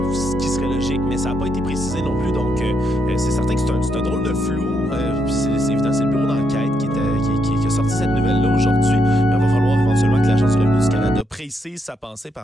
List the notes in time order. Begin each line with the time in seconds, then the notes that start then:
Already playing: F#1 F#2 F#3 A3 C#4 B4
0.91 A4
1.89 B1 B2 F#3 A3 D#4 B4
3.89 C2 C3 F#3 G#3 D#4 D#5
4.88 C#3 E3 G#3 C#4 E5
6.13 D#5
6.37 C#5
6.88 A1 A2 E3 A3 C#4 C#5
7.90 A1 A2 F#3 A3 C#4 F#5
9.39 A5
9.89 G#5
10.16 F#5
10.41 D#5
10.64 E5
10.91 B1 B2 F#3 A3 D#4 F#5